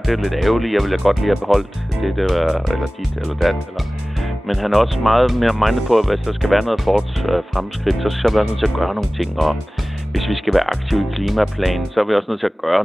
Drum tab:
HH |xxx-xxxxxxx-xxxx|xxxxxxx-xxx-xxo-|xxxxxxx-xxxxxxx-|xxxxxxx-xxx-xxxx|
SD |--r-r-------r---|--r-r-------r---|----r-------r---|--r-r-------r---|
BD |o-o-o-o-o-o-o-o-|o-o-o-o-o-o-o-o-|o-o-o-o-o-o-o-o-|o-o-o-o-o-o-o-o-|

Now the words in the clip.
Det er lidt ærgerligt. Jeg ville godt lige have beholdt det, det var, eller dit, eller dat. Eller. Men han er også meget mere mindet på, at hvis der skal være noget fort øh, fremskridt, så skal vi også nødt til at gøre nogle ting. Og hvis vi skal være aktive i klimaplanen, så er vi også nødt til at gøre